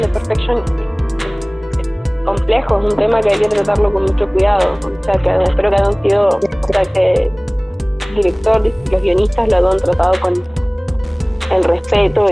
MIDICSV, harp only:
0, 0, Header, 1, 2, 480
1, 0, Start_track
1, 0, Key_signature, 0, "minor"
1, 0, Tempo, 425532
1, 396, Time_signature, 4, 2, 24, 8
1, 13785, End_track
2, 0, Start_track
2, 0, Title_t, "Harp"
2, 0, Program_c, 0, 46
2, 0, Note_on_c, 0, 72, 84
2, 0, Note_on_c, 0, 74, 82
2, 0, Note_on_c, 0, 76, 88
2, 157, Note_on_c, 0, 71, 84
2, 224, Note_off_c, 0, 72, 0
2, 395, Note_on_c, 0, 69, 104
2, 631, Note_off_c, 0, 71, 0
2, 636, Note_on_c, 0, 71, 85
2, 872, Note_off_c, 0, 69, 0
2, 877, Note_on_c, 0, 69, 83
2, 901, Note_off_c, 0, 76, 0
2, 1123, Note_on_c, 0, 67, 83
2, 1350, Note_off_c, 0, 71, 0
2, 1354, Note_on_c, 0, 71, 76
2, 1591, Note_off_c, 0, 69, 0
2, 1596, Note_on_c, 0, 69, 79
2, 1759, Note_off_c, 0, 74, 0
2, 1831, Note_off_c, 0, 71, 0
2, 1836, Note_on_c, 0, 71, 88
2, 2071, Note_off_c, 0, 69, 0
2, 2075, Note_on_c, 0, 69, 79
2, 2309, Note_off_c, 0, 71, 0
2, 2314, Note_on_c, 0, 71, 97
2, 2558, Note_on_c, 0, 72, 71
2, 2626, Note_off_c, 0, 71, 0
2, 2795, Note_on_c, 0, 74, 88
2, 3034, Note_off_c, 0, 72, 0
2, 3039, Note_on_c, 0, 72, 88
2, 3278, Note_on_c, 0, 71, 93
2, 3346, Note_off_c, 0, 72, 0
2, 3520, Note_on_c, 0, 72, 85
2, 3587, Note_off_c, 0, 71, 0
2, 3757, Note_on_c, 0, 71, 82
2, 3778, Note_off_c, 0, 67, 0
2, 3825, Note_off_c, 0, 72, 0
2, 3993, Note_off_c, 0, 71, 0
2, 3998, Note_on_c, 0, 71, 82
2, 4232, Note_off_c, 0, 71, 0
2, 4237, Note_on_c, 0, 71, 105
2, 4476, Note_on_c, 0, 72, 77
2, 4543, Note_off_c, 0, 71, 0
2, 4552, Note_off_c, 0, 69, 0
2, 4711, Note_on_c, 0, 71, 78
2, 4778, Note_off_c, 0, 72, 0
2, 4878, Note_off_c, 0, 74, 0
2, 4959, Note_on_c, 0, 69, 83
2, 5196, Note_on_c, 0, 72, 87
2, 5263, Note_off_c, 0, 71, 0
2, 5434, Note_on_c, 0, 71, 81
2, 5501, Note_off_c, 0, 72, 0
2, 5675, Note_on_c, 0, 72, 94
2, 5743, Note_off_c, 0, 71, 0
2, 5919, Note_on_c, 0, 71, 75
2, 5987, Note_off_c, 0, 72, 0
2, 6158, Note_on_c, 0, 72, 100
2, 6226, Note_off_c, 0, 71, 0
2, 6396, Note_on_c, 0, 74, 74
2, 6638, Note_on_c, 0, 76, 83
2, 6876, Note_off_c, 0, 74, 0
2, 6880, Note_on_c, 0, 74, 78
2, 7111, Note_off_c, 0, 72, 0
2, 7116, Note_on_c, 0, 72, 90
2, 7354, Note_off_c, 0, 74, 0
2, 7359, Note_on_c, 0, 74, 82
2, 7436, Note_off_c, 0, 69, 0
2, 7594, Note_off_c, 0, 72, 0
2, 7599, Note_on_c, 0, 72, 89
2, 7840, Note_on_c, 0, 71, 86
2, 7908, Note_off_c, 0, 72, 0
2, 8075, Note_on_c, 0, 69, 103
2, 8310, Note_off_c, 0, 71, 0
2, 8314, Note_on_c, 0, 71, 76
2, 8553, Note_off_c, 0, 69, 0
2, 8558, Note_on_c, 0, 69, 78
2, 8582, Note_off_c, 0, 76, 0
2, 8794, Note_on_c, 0, 67, 74
2, 9032, Note_off_c, 0, 71, 0
2, 9037, Note_on_c, 0, 71, 91
2, 9269, Note_off_c, 0, 69, 0
2, 9273, Note_on_c, 0, 69, 72
2, 9442, Note_off_c, 0, 74, 0
2, 9515, Note_off_c, 0, 71, 0
2, 9519, Note_on_c, 0, 71, 83
2, 9754, Note_off_c, 0, 69, 0
2, 9758, Note_on_c, 0, 69, 75
2, 9992, Note_off_c, 0, 71, 0
2, 9997, Note_on_c, 0, 71, 88
2, 10240, Note_on_c, 0, 72, 69
2, 10308, Note_off_c, 0, 71, 0
2, 10479, Note_on_c, 0, 74, 76
2, 10711, Note_off_c, 0, 72, 0
2, 10715, Note_on_c, 0, 72, 82
2, 10953, Note_on_c, 0, 71, 90
2, 11021, Note_off_c, 0, 72, 0
2, 11198, Note_on_c, 0, 72, 82
2, 11266, Note_off_c, 0, 71, 0
2, 11434, Note_on_c, 0, 71, 80
2, 11449, Note_off_c, 0, 67, 0
2, 11502, Note_off_c, 0, 72, 0
2, 11676, Note_off_c, 0, 71, 0
2, 11681, Note_on_c, 0, 71, 75
2, 11912, Note_off_c, 0, 71, 0
2, 11917, Note_on_c, 0, 71, 101
2, 12158, Note_on_c, 0, 72, 80
2, 12225, Note_off_c, 0, 71, 0
2, 12236, Note_off_c, 0, 69, 0
2, 12398, Note_on_c, 0, 71, 85
2, 12466, Note_off_c, 0, 72, 0
2, 12562, Note_off_c, 0, 74, 0
2, 12640, Note_on_c, 0, 69, 75
2, 12883, Note_on_c, 0, 72, 85
2, 12951, Note_off_c, 0, 71, 0
2, 13115, Note_on_c, 0, 71, 89
2, 13182, Note_off_c, 0, 72, 0
2, 13356, Note_on_c, 0, 72, 88
2, 13424, Note_off_c, 0, 71, 0
2, 13595, Note_on_c, 0, 71, 79
2, 13663, Note_off_c, 0, 72, 0
2, 13785, Note_off_c, 0, 69, 0
2, 13785, Note_off_c, 0, 71, 0
2, 13785, End_track
0, 0, End_of_file